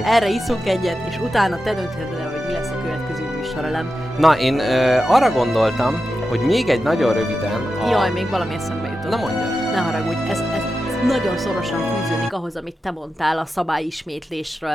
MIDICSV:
0, 0, Header, 1, 11, 480
1, 0, Start_track
1, 0, Key_signature, 1, "minor"
1, 0, Tempo, 815217
1, 1253, Time_signature, 3, 2, 24, 8
1, 2202, Tempo, 790514
1, 6042, Tempo, 818554
1, 7353, End_track
2, 0, Start_track
2, 0, Title_t, "Violin section"
2, 0, Program_c, 0, 48
2, 0, Note_on_c, 0, 90, 108
2, 292, Note_off_c, 0, 90, 0
2, 296, Note_on_c, 0, 88, 100
2, 771, Note_on_c, 0, 83, 96
2, 776, Note_off_c, 0, 88, 0
2, 892, Note_off_c, 0, 83, 0
2, 898, Note_on_c, 0, 84, 91
2, 1014, Note_off_c, 0, 84, 0
2, 1018, Note_on_c, 0, 86, 99
2, 1134, Note_on_c, 0, 84, 93
2, 1136, Note_off_c, 0, 86, 0
2, 1248, Note_on_c, 0, 86, 105
2, 1251, Note_off_c, 0, 84, 0
2, 1604, Note_off_c, 0, 86, 0
2, 1606, Note_on_c, 0, 84, 96
2, 1719, Note_on_c, 0, 83, 112
2, 1724, Note_off_c, 0, 84, 0
2, 2079, Note_off_c, 0, 83, 0
2, 2086, Note_on_c, 0, 81, 100
2, 2202, Note_on_c, 0, 79, 102
2, 2203, Note_off_c, 0, 81, 0
2, 2444, Note_off_c, 0, 79, 0
2, 2445, Note_on_c, 0, 86, 102
2, 2564, Note_off_c, 0, 86, 0
2, 2576, Note_on_c, 0, 88, 88
2, 2688, Note_on_c, 0, 90, 118
2, 2689, Note_off_c, 0, 88, 0
2, 3151, Note_off_c, 0, 90, 0
2, 3154, Note_on_c, 0, 88, 113
2, 3632, Note_off_c, 0, 88, 0
2, 3634, Note_on_c, 0, 83, 123
2, 3999, Note_off_c, 0, 83, 0
2, 4005, Note_on_c, 0, 84, 103
2, 4116, Note_on_c, 0, 86, 125
2, 4123, Note_off_c, 0, 84, 0
2, 4471, Note_off_c, 0, 86, 0
2, 4478, Note_on_c, 0, 84, 109
2, 4592, Note_on_c, 0, 83, 124
2, 4599, Note_off_c, 0, 84, 0
2, 4951, Note_off_c, 0, 83, 0
2, 4966, Note_on_c, 0, 81, 121
2, 5074, Note_on_c, 0, 79, 110
2, 5083, Note_off_c, 0, 81, 0
2, 5315, Note_off_c, 0, 79, 0
2, 5549, Note_on_c, 0, 90, 127
2, 6013, Note_off_c, 0, 90, 0
2, 6031, Note_on_c, 0, 88, 127
2, 6497, Note_off_c, 0, 88, 0
2, 6502, Note_on_c, 0, 83, 127
2, 6880, Note_off_c, 0, 83, 0
2, 6880, Note_on_c, 0, 84, 112
2, 7005, Note_on_c, 0, 92, 127
2, 7006, Note_off_c, 0, 84, 0
2, 7353, Note_off_c, 0, 92, 0
2, 7353, End_track
3, 0, Start_track
3, 0, Title_t, "Oboe"
3, 0, Program_c, 1, 68
3, 50, Note_on_c, 1, 79, 73
3, 294, Note_on_c, 1, 81, 100
3, 303, Note_off_c, 1, 79, 0
3, 783, Note_on_c, 1, 79, 92
3, 792, Note_off_c, 1, 81, 0
3, 1258, Note_off_c, 1, 79, 0
3, 1262, Note_on_c, 1, 78, 101
3, 2207, Note_on_c, 1, 76, 94
3, 2217, Note_off_c, 1, 78, 0
3, 2698, Note_on_c, 1, 74, 94
3, 2707, Note_off_c, 1, 76, 0
3, 3165, Note_on_c, 1, 72, 109
3, 3174, Note_off_c, 1, 74, 0
3, 3958, Note_off_c, 1, 72, 0
3, 4125, Note_on_c, 1, 71, 105
3, 5083, Note_on_c, 1, 76, 109
3, 5092, Note_off_c, 1, 71, 0
3, 5322, Note_on_c, 1, 79, 117
3, 5331, Note_off_c, 1, 76, 0
3, 5565, Note_on_c, 1, 78, 110
3, 5574, Note_off_c, 1, 79, 0
3, 5806, Note_on_c, 1, 76, 116
3, 5815, Note_off_c, 1, 78, 0
3, 6511, Note_off_c, 1, 76, 0
3, 6514, Note_on_c, 1, 74, 108
3, 7017, Note_on_c, 1, 73, 110
3, 7026, Note_off_c, 1, 74, 0
3, 7353, Note_off_c, 1, 73, 0
3, 7353, End_track
4, 0, Start_track
4, 0, Title_t, "Flute"
4, 0, Program_c, 2, 73
4, 0, Note_on_c, 2, 78, 102
4, 285, Note_off_c, 2, 78, 0
4, 288, Note_on_c, 2, 76, 89
4, 761, Note_off_c, 2, 76, 0
4, 764, Note_on_c, 2, 71, 81
4, 896, Note_on_c, 2, 72, 79
4, 905, Note_off_c, 2, 71, 0
4, 1014, Note_on_c, 2, 74, 92
4, 1022, Note_off_c, 2, 72, 0
4, 1132, Note_on_c, 2, 72, 81
4, 1141, Note_off_c, 2, 74, 0
4, 1252, Note_off_c, 2, 72, 0
4, 1258, Note_on_c, 2, 74, 92
4, 1612, Note_on_c, 2, 72, 78
4, 1620, Note_off_c, 2, 74, 0
4, 1726, Note_on_c, 2, 71, 89
4, 1734, Note_off_c, 2, 72, 0
4, 2087, Note_on_c, 2, 69, 84
4, 2095, Note_off_c, 2, 71, 0
4, 2197, Note_on_c, 2, 67, 82
4, 2206, Note_off_c, 2, 69, 0
4, 2442, Note_on_c, 2, 74, 85
4, 2451, Note_off_c, 2, 67, 0
4, 2569, Note_on_c, 2, 76, 77
4, 2578, Note_off_c, 2, 74, 0
4, 2674, Note_off_c, 2, 76, 0
4, 2677, Note_on_c, 2, 78, 120
4, 3158, Note_on_c, 2, 76, 106
4, 3167, Note_off_c, 2, 78, 0
4, 3471, Note_off_c, 2, 76, 0
4, 3626, Note_on_c, 2, 71, 98
4, 3997, Note_on_c, 2, 72, 87
4, 4006, Note_off_c, 2, 71, 0
4, 4111, Note_on_c, 2, 74, 118
4, 4120, Note_off_c, 2, 72, 0
4, 4476, Note_off_c, 2, 74, 0
4, 4480, Note_on_c, 2, 72, 100
4, 4592, Note_on_c, 2, 71, 111
4, 4601, Note_off_c, 2, 72, 0
4, 4969, Note_on_c, 2, 69, 105
4, 4978, Note_off_c, 2, 71, 0
4, 5088, Note_on_c, 2, 67, 92
4, 5097, Note_off_c, 2, 69, 0
4, 5322, Note_off_c, 2, 67, 0
4, 5559, Note_on_c, 2, 78, 125
4, 6035, Note_on_c, 2, 76, 121
4, 6044, Note_off_c, 2, 78, 0
4, 6508, Note_on_c, 2, 71, 127
4, 6517, Note_off_c, 2, 76, 0
4, 6878, Note_on_c, 2, 72, 101
4, 6887, Note_off_c, 2, 71, 0
4, 7000, Note_off_c, 2, 72, 0
4, 7004, Note_on_c, 2, 80, 127
4, 7353, Note_off_c, 2, 80, 0
4, 7353, End_track
5, 0, Start_track
5, 0, Title_t, "Violin section"
5, 0, Program_c, 3, 48
5, 0, Note_on_c, 3, 78, 102
5, 286, Note_off_c, 3, 78, 0
5, 288, Note_on_c, 3, 76, 96
5, 772, Note_off_c, 3, 76, 0
5, 772, Note_on_c, 3, 71, 82
5, 890, Note_on_c, 3, 72, 83
5, 893, Note_off_c, 3, 71, 0
5, 1008, Note_on_c, 3, 74, 85
5, 1010, Note_off_c, 3, 72, 0
5, 1131, Note_off_c, 3, 74, 0
5, 1131, Note_on_c, 3, 72, 79
5, 1246, Note_on_c, 3, 74, 95
5, 1252, Note_off_c, 3, 72, 0
5, 1603, Note_off_c, 3, 74, 0
5, 1606, Note_on_c, 3, 72, 84
5, 1724, Note_off_c, 3, 72, 0
5, 1725, Note_on_c, 3, 71, 96
5, 2082, Note_off_c, 3, 71, 0
5, 2084, Note_on_c, 3, 69, 80
5, 2202, Note_off_c, 3, 69, 0
5, 2203, Note_on_c, 3, 67, 87
5, 2445, Note_off_c, 3, 67, 0
5, 2447, Note_on_c, 3, 74, 85
5, 2561, Note_on_c, 3, 76, 77
5, 2565, Note_off_c, 3, 74, 0
5, 2678, Note_on_c, 3, 78, 116
5, 2682, Note_off_c, 3, 76, 0
5, 3145, Note_off_c, 3, 78, 0
5, 3150, Note_on_c, 3, 76, 113
5, 3630, Note_off_c, 3, 76, 0
5, 3635, Note_on_c, 3, 71, 109
5, 3994, Note_on_c, 3, 72, 86
5, 3999, Note_off_c, 3, 71, 0
5, 4118, Note_off_c, 3, 72, 0
5, 4119, Note_on_c, 3, 74, 106
5, 4472, Note_off_c, 3, 74, 0
5, 4480, Note_on_c, 3, 72, 103
5, 4597, Note_on_c, 3, 71, 117
5, 4600, Note_off_c, 3, 72, 0
5, 4953, Note_off_c, 3, 71, 0
5, 4957, Note_on_c, 3, 69, 99
5, 5079, Note_off_c, 3, 69, 0
5, 5080, Note_on_c, 3, 67, 102
5, 5318, Note_off_c, 3, 67, 0
5, 5557, Note_on_c, 3, 78, 119
5, 6017, Note_off_c, 3, 78, 0
5, 6037, Note_on_c, 3, 76, 127
5, 6508, Note_on_c, 3, 71, 126
5, 6509, Note_off_c, 3, 76, 0
5, 6883, Note_off_c, 3, 71, 0
5, 6888, Note_on_c, 3, 72, 102
5, 7008, Note_on_c, 3, 80, 127
5, 7010, Note_off_c, 3, 72, 0
5, 7353, Note_off_c, 3, 80, 0
5, 7353, End_track
6, 0, Start_track
6, 0, Title_t, "Viola section"
6, 0, Program_c, 4, 48
6, 0, Note_on_c, 4, 57, 78
6, 0, Note_on_c, 4, 64, 77
6, 267, Note_off_c, 4, 64, 0
6, 291, Note_on_c, 4, 66, 77
6, 532, Note_on_c, 4, 67, 73
6, 533, Note_off_c, 4, 66, 0
6, 751, Note_off_c, 4, 57, 0
6, 768, Note_off_c, 4, 67, 0
6, 774, Note_on_c, 4, 55, 78
6, 775, Note_on_c, 4, 67, 86
6, 1250, Note_off_c, 4, 55, 0
6, 1257, Note_on_c, 4, 55, 86
6, 2178, Note_off_c, 4, 67, 0
6, 2184, Note_off_c, 4, 55, 0
6, 2203, Note_on_c, 4, 64, 86
6, 2204, Note_on_c, 4, 59, 74
6, 2681, Note_on_c, 4, 62, 87
6, 2681, Note_on_c, 4, 66, 90
6, 2684, Note_off_c, 4, 64, 0
6, 2685, Note_off_c, 4, 59, 0
6, 2915, Note_off_c, 4, 66, 0
6, 2922, Note_on_c, 4, 64, 80
6, 3147, Note_off_c, 4, 64, 0
6, 3154, Note_on_c, 4, 60, 95
6, 3155, Note_on_c, 4, 64, 87
6, 3156, Note_off_c, 4, 62, 0
6, 3391, Note_on_c, 4, 59, 81
6, 3393, Note_off_c, 4, 60, 0
6, 3623, Note_off_c, 4, 64, 0
6, 3627, Note_off_c, 4, 59, 0
6, 3627, Note_on_c, 4, 66, 91
6, 3628, Note_on_c, 4, 57, 100
6, 4117, Note_off_c, 4, 66, 0
6, 4119, Note_on_c, 4, 64, 98
6, 5076, Note_off_c, 4, 64, 0
6, 5078, Note_off_c, 4, 57, 0
6, 5081, Note_on_c, 4, 59, 99
6, 5083, Note_on_c, 4, 64, 96
6, 5550, Note_off_c, 4, 64, 0
6, 5557, Note_on_c, 4, 64, 109
6, 5558, Note_off_c, 4, 59, 0
6, 5559, Note_on_c, 4, 60, 107
6, 6017, Note_off_c, 4, 64, 0
6, 6018, Note_off_c, 4, 60, 0
6, 6040, Note_on_c, 4, 60, 123
6, 6040, Note_on_c, 4, 64, 117
6, 6988, Note_off_c, 4, 60, 0
6, 6989, Note_off_c, 4, 64, 0
6, 7011, Note_on_c, 4, 61, 109
6, 7011, Note_on_c, 4, 64, 111
6, 7353, Note_off_c, 4, 61, 0
6, 7353, Note_off_c, 4, 64, 0
6, 7353, End_track
7, 0, Start_track
7, 0, Title_t, "French horn section"
7, 0, Program_c, 5, 60
7, 1249, Note_on_c, 5, 55, 82
7, 1250, Note_on_c, 5, 64, 77
7, 1423, Note_off_c, 5, 55, 0
7, 1424, Note_off_c, 5, 64, 0
7, 2674, Note_on_c, 5, 64, 83
7, 2676, Note_on_c, 5, 60, 86
7, 2850, Note_off_c, 5, 64, 0
7, 2852, Note_off_c, 5, 60, 0
7, 4120, Note_on_c, 5, 64, 92
7, 4121, Note_on_c, 5, 59, 99
7, 4295, Note_off_c, 5, 64, 0
7, 4296, Note_off_c, 5, 59, 0
7, 5556, Note_on_c, 5, 60, 105
7, 5559, Note_on_c, 5, 64, 104
7, 5733, Note_off_c, 5, 60, 0
7, 5735, Note_off_c, 5, 64, 0
7, 6997, Note_on_c, 5, 64, 112
7, 6999, Note_on_c, 5, 61, 107
7, 7176, Note_off_c, 5, 64, 0
7, 7178, Note_off_c, 5, 61, 0
7, 7353, End_track
8, 0, Start_track
8, 0, Title_t, "Harp"
8, 0, Program_c, 6, 46
8, 0, Note_on_c, 6, 52, 67
8, 0, Note_on_c, 6, 59, 58
8, 0, Note_on_c, 6, 64, 55
8, 0, Note_on_c, 6, 67, 57
8, 1148, Note_on_c, 6, 48, 72
8, 1174, Note_on_c, 6, 60, 60
8, 1193, Note_off_c, 6, 64, 0
8, 1200, Note_on_c, 6, 64, 56
8, 1218, Note_off_c, 6, 52, 0
8, 1220, Note_off_c, 6, 67, 0
8, 1227, Note_on_c, 6, 67, 56
8, 2011, Note_off_c, 6, 59, 0
8, 2565, Note_on_c, 6, 45, 70
8, 2586, Note_off_c, 6, 60, 0
8, 2594, Note_on_c, 6, 60, 63
8, 2613, Note_off_c, 6, 64, 0
8, 2620, Note_on_c, 6, 64, 61
8, 2648, Note_off_c, 6, 48, 0
8, 2648, Note_on_c, 6, 69, 63
8, 2689, Note_off_c, 6, 67, 0
8, 4007, Note_on_c, 6, 43, 83
8, 4033, Note_on_c, 6, 59, 70
8, 4053, Note_off_c, 6, 64, 0
8, 4061, Note_on_c, 6, 64, 65
8, 4080, Note_off_c, 6, 45, 0
8, 4088, Note_on_c, 6, 71, 74
8, 4095, Note_off_c, 6, 60, 0
8, 4122, Note_off_c, 6, 69, 0
8, 5447, Note_on_c, 6, 45, 94
8, 5475, Note_on_c, 6, 60, 82
8, 5496, Note_off_c, 6, 64, 0
8, 5503, Note_on_c, 6, 64, 72
8, 5521, Note_off_c, 6, 43, 0
8, 5530, Note_on_c, 6, 69, 74
8, 5534, Note_off_c, 6, 59, 0
8, 5562, Note_off_c, 6, 71, 0
8, 6899, Note_on_c, 6, 46, 95
8, 6925, Note_on_c, 6, 61, 76
8, 6944, Note_off_c, 6, 64, 0
8, 6951, Note_on_c, 6, 64, 81
8, 6974, Note_off_c, 6, 45, 0
8, 6979, Note_on_c, 6, 66, 80
8, 6988, Note_off_c, 6, 60, 0
8, 7014, Note_off_c, 6, 69, 0
8, 7353, Note_off_c, 6, 46, 0
8, 7353, Note_off_c, 6, 61, 0
8, 7353, Note_off_c, 6, 64, 0
8, 7353, Note_off_c, 6, 66, 0
8, 7353, End_track
9, 0, Start_track
9, 0, Title_t, "Cello section"
9, 0, Program_c, 7, 48
9, 0, Note_on_c, 7, 40, 78
9, 1231, Note_off_c, 7, 40, 0
9, 1254, Note_on_c, 7, 48, 82
9, 2197, Note_on_c, 7, 47, 85
9, 2201, Note_off_c, 7, 48, 0
9, 2681, Note_off_c, 7, 47, 0
9, 2681, Note_on_c, 7, 45, 85
9, 4095, Note_off_c, 7, 45, 0
9, 4120, Note_on_c, 7, 43, 98
9, 5558, Note_off_c, 7, 43, 0
9, 5560, Note_on_c, 7, 45, 99
9, 6986, Note_off_c, 7, 45, 0
9, 7008, Note_on_c, 7, 46, 121
9, 7353, Note_off_c, 7, 46, 0
9, 7353, End_track
10, 0, Start_track
10, 0, Title_t, "Timpani"
10, 0, Program_c, 8, 47
10, 0, Note_on_c, 8, 40, 105
10, 513, Note_off_c, 8, 40, 0
10, 7353, End_track
11, 0, Start_track
11, 0, Title_t, "Double bass section"
11, 0, Program_c, 10, 48
11, 0, Note_on_c, 10, 28, 76
11, 1228, Note_off_c, 10, 28, 0
11, 1253, Note_on_c, 10, 36, 77
11, 2194, Note_on_c, 10, 35, 80
11, 2201, Note_off_c, 10, 36, 0
11, 2680, Note_off_c, 10, 35, 0
11, 2681, Note_on_c, 10, 33, 89
11, 4095, Note_off_c, 10, 33, 0
11, 4113, Note_on_c, 10, 31, 96
11, 5552, Note_on_c, 10, 33, 104
11, 5555, Note_off_c, 10, 31, 0
11, 6982, Note_off_c, 10, 33, 0
11, 7006, Note_on_c, 10, 34, 120
11, 7353, Note_off_c, 10, 34, 0
11, 7353, End_track
0, 0, End_of_file